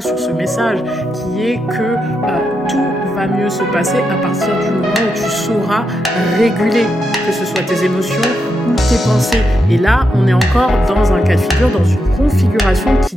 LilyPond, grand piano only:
\new Staff \with { instrumentName = "Grand piano" } { \time 4/4 \key b \major \tempo 4 = 110 <b dis' fis' b'>1 | <gis cis' fis' gis'>1 | <gis b e' gis'>2. <gis b e' gis'>4 | <gis cis' e' gis'>2. <gis cis' e' ais'>4 |
<fis b dis' fis'>4. r2 <fis b dis' gis'>8 | <gis cis' fis' gis'>4. r2 <gis cis' fis' gis'>8 | }